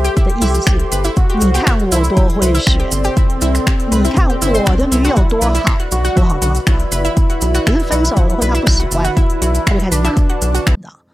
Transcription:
Already playing: analog synth lead G4, analog synth pad A4 C5 E5 C6
0.04 synth pluck G4 G5, closed hi-hat, cabasa
0.17 synth pluck E4 E5, kick, closed hi-hat, cabasa
0.30 closed hi-hat
0.42 analog synth bass C2, synth pluck E4 E5, closed hi-hat, cabasa
0.54 closed hi-hat, cabasa
0.67 analog synth bass C2, synth pluck G4 G5, finger snap, kick, closed hi-hat, cabasa
0.80 closed hi-hat
0.92 analog synth bass G1, synth pluck B4 B5, closed hi-hat, cabasa
1.04 synth pluck E4 E5, closed hi-hat, cabasa
1.16 analog synth lead F#4, analog synth pad D5, kick, closed hi-hat, cabasa
1.30 synth pluck G4 G5, closed hi-hat
1.41 analog synth bass C2, closed hi-hat, cabasa
1.55 synth pluck G4 G5, closed hi-hat, cabasa
1.67 synth pluck E4 E5, finger snap, kick, closed hi-hat, cabasa
1.80 closed hi-hat
1.92 analog synth bass C2, analog synth lead E4, synth pluck E4 E5, closed hi-hat, cabasa
2.04 closed hi-hat, cabasa
2.17 synth pluck G4 G5, kick, closed hi-hat, cabasa
2.30 closed hi-hat
2.42 analog synth bass C2, synth pluck B4 B5, closed hi-hat, cabasa
2.55 synth pluck E4 E5, closed hi-hat, cabasa
2.67 analog synth bass C2, analog synth lead C4, finger snap, kick, closed hi-hat, cabasa
2.80 synth pluck G4 G5, closed hi-hat
2.91 analog synth bass G1, closed hi-hat, cabasa
3.04 synth pluck G4 G5, closed hi-hat, cabasa
3.17 synth pluck E4 E5, kick, closed hi-hat, cabasa
3.30 closed hi-hat
3.41 analog synth bass C2, synth pluck E4 E5, closed hi-hat, cabasa
3.55 finger snap, closed hi-hat, cabasa
3.67 synth pluck G4 G5, finger snap, kick, closed hi-hat, cabasa
3.80 closed hi-hat
3.92 analog synth bass C2, synth pluck B4 B5, closed hi-hat, cabasa
4.05 synth pluck E4 E5, closed hi-hat, cabasa
4.16 kick, closed hi-hat, cabasa
4.30 synth pluck G4 G5, closed hi-hat
4.42 analog synth bass G1, synth pluck E4 E5, closed hi-hat, cabasa
4.54 synth pluck C5 C6, closed hi-hat, cabasa
4.66 analog synth bass C2, synth pluck D4 D5, finger snap, kick, closed hi-hat, cabasa
4.80 closed hi-hat
4.92 analog synth bass C2, synth pluck E4 E5, closed hi-hat, cabasa
5.05 synth pluck F#4 F#5, closed hi-hat, cabasa
5.16 analog synth lead E4, analog synth pad F#4 B4 B5, synth pluck F#4 F#5, kick, closed hi-hat, cabasa
5.30 closed hi-hat
5.41 analog synth bass B1, synth pluck B4 B5, closed hi-hat, cabasa
5.55 synth pluck E4 E5, closed hi-hat, cabasa
5.67 finger snap, kick, closed hi-hat, cabasa
5.80 synth pluck F#4 F#5, closed hi-hat
5.91 analog synth bass B1, analog synth lead F#4, closed hi-hat, cabasa
6.05 synth pluck F#4 F#5, closed hi-hat, cabasa
6.17 synth pluck E4 E5, kick, closed hi-hat, cabasa
6.30 closed hi-hat
6.42 analog synth bass B1, synth pluck F#4 F#5, closed hi-hat, cabasa
6.55 closed hi-hat, cabasa
6.67 analog synth bass B1, analog synth lead E4, synth pluck F#4 F#5, finger snap, kick, closed hi-hat, cabasa
6.80 closed hi-hat
6.92 analog synth bass F#1, synth pluck B4 B5, closed hi-hat, cabasa
7.05 synth pluck E4 E5, closed hi-hat, cabasa
7.17 kick, closed hi-hat, cabasa
7.30 synth pluck F#4 F#5, closed hi-hat
7.41 analog synth bass B1, closed hi-hat, cabasa
7.55 synth pluck F#4 F#5, finger snap, closed hi-hat, cabasa
7.67 synth pluck E4 E5, finger snap, kick, closed hi-hat, cabasa
7.80 closed hi-hat
7.92 analog synth bass B1, synth pluck F#4 F#5, closed hi-hat, cabasa
8.05 closed hi-hat, cabasa
8.17 synth pluck F#4 F#5, kick, closed hi-hat, cabasa
8.30 closed hi-hat
8.42 analog synth bass B1, synth pluck B4 B5, closed hi-hat, cabasa
8.55 synth pluck E4 E5, closed hi-hat, cabasa
8.66 analog synth bass B1, finger snap, kick, closed hi-hat, cabasa
8.80 synth pluck F#4 F#5, closed hi-hat
8.91 analog synth bass F#1, closed hi-hat, cabasa
9.05 synth pluck F#4 F#5, closed hi-hat, cabasa
9.17 synth pluck E4 E5, analog synth lead E4, analog synth pad A5, kick, closed hi-hat, cabasa
9.30 closed hi-hat
9.42 analog synth bass B1, synth pluck F#4 F#5, closed hi-hat, cabasa
9.55 closed hi-hat, cabasa
9.67 synth pluck F#4 F#5, finger snap, kick, closed hi-hat, cabasa
9.80 closed hi-hat
9.92 analog synth bass B1, analog synth lead D4, synth pluck B4 B5, closed hi-hat, cabasa
10.05 synth pluck E4 E5, closed hi-hat, cabasa
10.17 kick, closed hi-hat, cabasa
10.30 synth pluck F#4 F#5, closed hi-hat
10.42 analog synth bass B1, closed hi-hat, cabasa
10.55 synth pluck F#4 F#5, closed hi-hat, cabasa
10.67 analog synth bass B1, analog synth lead B3, synth pluck E4 E5, finger snap, kick, closed hi-hat, cabasa

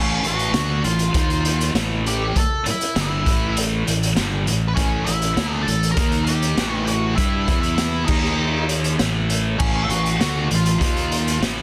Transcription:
Already playing: fingered electric bass A1, distorted electric guitar A2 E3 A3, lead electric guitar C#4 C#5
0.22 fingered electric bass A1, distorted electric guitar A2 E3, closed hi-hat
0.26 lead electric guitar F#4 F#5
0.39 closed hi-hat
0.53 fingered electric bass D2, distorted electric guitar D3 A3 D4, snare, closed hi-hat
0.83 fingered electric bass A1, distorted electric guitar A2 E3, lead electric guitar F4 F5, closed hi-hat
0.99 closed hi-hat
1.14 fingered electric bass D#2, distorted electric guitar D#3 A#3 D#4, kick, closed hi-hat
1.30 closed hi-hat
1.45 closed hi-hat
1.61 closed hi-hat
1.74 fingered electric bass A1, distorted electric guitar A2 E3 A3, snare, closed hi-hat
2.06 lead electric guitar G4 G5, closed hi-hat
2.36 lead electric guitar A4 A5, muted distorted electric guitar stroke, muted fingered electric bass stroke, kick, closed hi-hat
2.65 lead electric guitar E4, muted distorted electric guitar stroke, muted fingered electric bass stroke, closed hi-hat
2.71 lead electric guitar E5
2.81 closed hi-hat
2.96 fingered electric bass G1, distorted electric guitar G2 D3 G3, lead electric guitar E4, snare, closed hi-hat
3.01 lead electric guitar E5
3.24 fingered electric bass A1, distorted electric guitar A2 E3 A3, kick, closed hi-hat
3.57 closed hi-hat
3.86 fingered electric bass A1, distorted electric guitar A2 E3, closed hi-hat
4.03 closed hi-hat
4.16 fingered electric bass G1, distorted electric guitar G2 D3 G3, snare, closed hi-hat
4.46 fingered electric bass A1, distorted electric guitar A2 E3, closed hi-hat
4.68 lead electric guitar B4
4.75 fingered electric bass A1, distorted electric guitar A2 E3 A3, lead electric guitar C#4 C#5, kick, closed hi-hat
5.04 fingered electric bass A1, distorted electric guitar A2 E3, lead electric guitar E4 E5, closed hi-hat
5.22 closed hi-hat
5.36 fingered electric bass D2, distorted electric guitar D3 A3 D4, snare, closed hi-hat
5.53 lead electric guitar D5
5.63 fingered electric bass A1, lead electric guitar A4 A5
5.68 distorted electric guitar A2 E3, closed hi-hat
5.83 closed hi-hat
5.92 lead electric guitar A#4 A#5
5.97 fingered electric bass D#2, distorted electric guitar D#3 A#3 D#4, kick, closed hi-hat
6.12 closed hi-hat
6.25 lead electric guitar G4 G5, closed hi-hat
6.42 closed hi-hat
6.57 fingered electric bass A1, distorted electric guitar A2 E3 A3, snare, closed hi-hat
6.74 lead electric guitar F5
6.85 lead electric guitar F#4 F#5, closed hi-hat
7.16 fingered electric bass G2, distorted electric guitar G3 D4 G4, lead electric guitar E4 E5, kick, closed hi-hat
7.47 fingered electric bass E2, distorted electric guitar E3 B3 E4, kick, closed hi-hat
7.61 lead electric guitar E4 E5, closed hi-hat
7.76 lead electric guitar E4 E5, snare, closed hi-hat
8.05 fingered electric bass D#2, distorted electric guitar D#3 A#3, lead electric guitar D#4 D#5, kick, crash
8.09 distorted electric guitar D#4
8.24 snare
8.69 closed hi-hat
8.84 closed hi-hat
8.99 fingered electric bass A1, distorted electric guitar A2 E3 A3, snare, closed hi-hat
9.30 closed hi-hat
9.59 fingered electric bass A1, distorted electric guitar A2 E3 A3, lead electric guitar C#4 C#5, kick, crash
9.83 lead electric guitar E5
9.89 fingered electric bass A1, distorted electric guitar A2 E3, lead electric guitar F#4 F#5, closed hi-hat
10.06 closed hi-hat
10.19 fingered electric bass D2, distorted electric guitar D3 A3 D4, snare, closed hi-hat
10.48 fingered electric bass A1, distorted electric guitar A2 E3, closed hi-hat
10.54 lead electric guitar F4 F5
10.65 closed hi-hat
10.79 fingered electric bass D#2, distorted electric guitar D#3 A#3 D#4, kick, closed hi-hat
10.97 closed hi-hat
11.12 closed hi-hat
11.27 closed hi-hat
11.39 fingered electric bass A1, distorted electric guitar A2 E3 A3, snare, closed hi-hat

